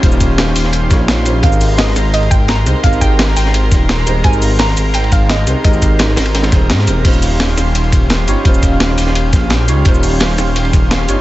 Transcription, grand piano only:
X:1
M:4/4
L:1/8
Q:1/4=171
K:Ab
V:1 name="Grand piano"
[G,DEFc]4- [G,DEFc] [G,DEFd]2 [G,DEFc] | [A,CEGB]4- [A,CEGB] z2 [A,CEGc] | [A,CEGB]4- [A,CEGB] z2 [A,CEGc] | [G,A,CEB]4- [G,A,CEB] z2 [A,CEGc] |
[A,CEGB]4- [A,CEGB] [A,CEGc]2 [A,CEGB] | [G,DEFc]4- [G,DEFc] z2 [G,DEFd] | [G,DEFc]4- [G,DEFc] z2 [G,DEFd] | [G,DEFc]4- [G,DEFc] z2 [G,DEFd] |]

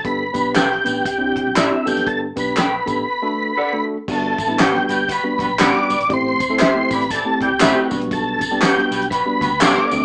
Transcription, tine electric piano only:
X:1
M:4/4
L:1/16
Q:"Swing" 1/4=119
K:G
V:1 name="Tine electric piano"
[B,DGA] z [B,DGB]2 z2 [B,DGB]2 z [CDEG]2 z2 [CDEF] [B,DGA]2- | [B,DGA] z [B,DGB]2 z2 [B,DGA]2 z [A,DFA]2 z2 [A,DFA]2 z | [G,B,DF]2 z [G,B,DE] z [G,B,DF]2 z2 [G,B,DF]2 z [G,B,DF]2 z2 | [A,CEG]2 z [A,CEA] z [A,CEG]2 z2 [A,CEG]2 z [A,CEF]2 [G,B,DF]2- |
[G,B,DF]2 z [G,B,DG] z [G,B,DF]2 z2 [G,B,DF]2 z [G,B,DA]2 [A,CDF]2 |]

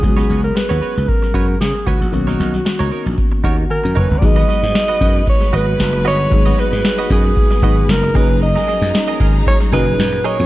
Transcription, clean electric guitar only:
X:1
M:4/4
L:1/16
Q:"Swing 16ths" 1/4=115
K:G#dor
V:1 name="Clean electric guitar"
z [FBc] [FBc] z2 [FBc] [FBc] z3 [FBc] z3 [FBc] z | z [DAc] [DAc] z2 [DAc] [DAc] z3 [DAc] z3 [DAc] z | z [FBd] [FBd] z2 [FBd] [FBd] z3 [FBd] z3 [FBd] z | z [FBd] [FBd] z2 [FBd] [FBd] z3 [FBd] z3 [GAd] z |
z [GAd] [GAd] z2 [GAd] [GAd] z3 [GAd] z3 [GAd] z |]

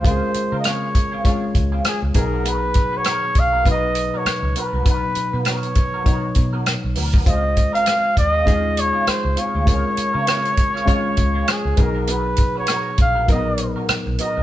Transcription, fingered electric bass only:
X:1
M:4/4
L:1/16
Q:"Swing 16ths" 1/4=100
K:Db
V:1 name="Fingered electric bass" clef=bass
D,, z2 D,4- D, z2 D,,2 z D,, _C,,2- | _C,,3 z3 C,,4- C,, z2 D,, z =C,, | _C,, z2 _C,4- C, z2 C,3 C,, =D,,2 | D,,3 z3 E,,4- E,, z2 D,, z =D,, |
D,, z2 D,4- D, z2 D,,2 z D,, _C,,2- | _C,,3 z3 B,,,4- B,,, z2 C,, z =C,, |]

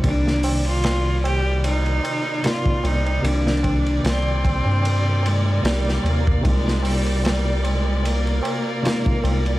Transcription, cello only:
X:1
M:4/4
L:1/16
Q:"Swing 16ths" 1/4=75
K:Cm
V:1 name="Cello"
D3 F3 G2 E4 F2 E2 | D4 C6 A,2 G,2 B,2 | A,2 G,2 G,2 A,2 B,8 |]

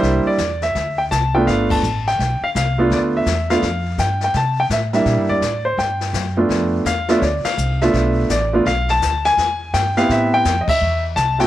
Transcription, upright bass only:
X:1
M:4/4
L:1/8
Q:"Swing" 1/4=167
K:Gmix
V:1 name="Upright bass" clef=bass
C,, z E,,2 D,,2 C,,2 | G,,,2 A,,,2 B,,, z C,,2 | D,,2 E,,2 F,,2 G,,2 | C,2 A,,2 (3_B,, G,, E,, A,,2 |
G,,2 ^F,,2 =F,,2 E,,2 | D,, z C,,2 B,,,2 A,,,2 | B,,,2 D,,2 E,,2 G,,2 | A,,2 F,, z E,,2 C,,2 |]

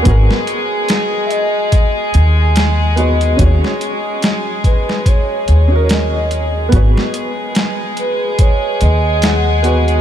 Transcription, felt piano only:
X:1
M:4/4
L:1/16
Q:"Swing 16ths" 1/4=72
K:G#m
V:1 name="Felt piano"
[B,FA]12- [B,FA]2 [B,FB]2 | [CFc]8- [CFc]3 [CFA]4- [CFA] | [B,FB]12- [B,FB]2 [B,FB]2 |]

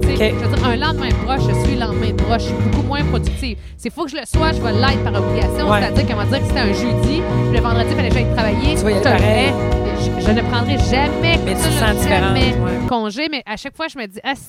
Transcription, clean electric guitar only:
X:1
M:4/4
L:1/16
Q:1/4=112
K:G#dor
V:1 name="Clean electric guitar"
[F,B,DG] z [F,B,DG] [F,B,DG] [F,B,DG] z2 [F,B,DG] [F,B,DG] z2 [F,B,DA] z2 [F,B,DG] z | [F,B,DG] z [F,B,DA] [F,B,DG] z2 [F,B,DG] z8 z | [F,B,DG] z2 [F,B,DG] [F,B,DG] z2 [F,B,DG] z [F,B,DG] z3 [F,B,DG] z2 | z [F,B,DG] [F,B,DA] z2 [F,B,DG] [F,B,DG] z2 [F,B,DG] [F,B,DG] z3 [F,B,DA] [F,B,DA] |
[F,B,DG] z2 [F,B,DG] [F,B,DG] z2 [F,B,DG] z [F,B,DG] z3 [F,B,DG] z2 | z [F,B,DG] [F,B,DA] z2 [F,B,DG] [F,B,DG] z2 [F,B,DG] z4 [F,B,DA] [F,B,DA] |]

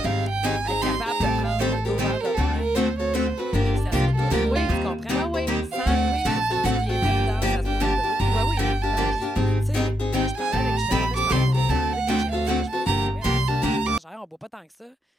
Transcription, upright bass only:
X:1
M:3/4
L:1/8
Q:"Swing" 1/4=154
K:Gm
V:1 name="Upright bass" clef=bass
_A,,,6 | A,,,6 | D,,6 | G,,,2 C,,2 D,,2 |
E,,6 | D,,2 B,,,2 A,,,2 | G,,,6 | G,,,6 |
_A,,,6 | A,,,2 B,,,2 C,,2 | D,,6 | G,,,2 C,,2 D,,2 |]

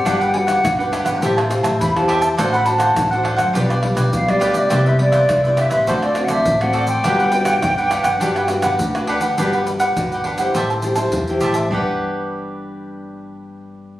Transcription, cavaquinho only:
X:1
M:4/4
L:1/16
Q:1/4=103
K:G
V:1 name="Cavaquinho"
[DGBf] [GBf] z [GBf]2 [GBf] [DGBf] [GBf] [Gcea] [cea] z [cea]3 [Gcea] [cea] | [DAcf] [Acf] z [Acf]2 [Acf] [DAcf] [Acf] [=FGBd] [GBd] z [GBd]3 [FGBd] [GBd] | [GBce] [Bce] z [Bce]2 [Bce] [GBce] [Bce] [FAcd] [Acd] z [Acd]3 [FAcd] [Acd] | [DGBf] [GBf] z [GBf]2 [GBf] [DGBf] [GBf] [DGBf] [GBf] z [GBf]3 [DGBf] [GBf] |
[DGBf] [GBf] z [GBf]2 [GBf] [DGBf] [GBf] [Gcea] [cea] z [cea]3 [Gcea] [cea] | [DGBf]16 |]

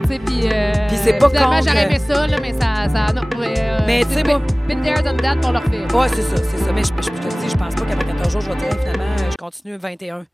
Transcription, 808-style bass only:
X:1
M:4/4
L:1/8
Q:"Swing 16ths" 1/4=128
K:Am
V:1 name="808-style bass" clef=bass
A,,,4 z D,,2 z | A,,,4 B,,, z2 G,,, | A,,,4 z D,,2 z | A,,,4 B,,, A,,, z2 |
G,,,4 z C,,2 z |]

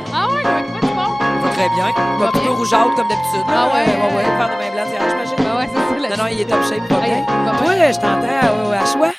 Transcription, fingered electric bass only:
X:1
M:4/4
L:1/16
Q:"Swing 16ths" 1/4=79
K:Bbm
V:1 name="Fingered electric bass" clef=bass
B,,,3 B,,, C,,2 D,,2 B,,,2 C,, z B,,,2 z2 | F,,,2 =A,,,2 A,,, B,,, C,, z4 z A,,,2 z2 | B,,,3 B,,, C,,2 D,,2 B,,,2 C,, z B,,,2 z2 |]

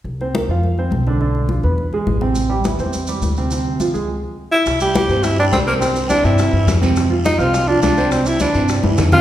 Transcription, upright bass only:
X:1
M:4/4
L:1/8
Q:1/4=208
K:C
V:1 name="Upright bass" clef=bass
C,,3 F,,3 B,,,2- | B,,,3 E,,3 A,,,2- | A,,,3 E,,3 D,,2- | D,,3 _D,,2 z3 |
C,,3 G,,3 C,,2- | C,,3 G,,2 G,, F,,2- | F,,3 C,,3 C,,2- | C,,3 G,,2 G,, F,,2 |]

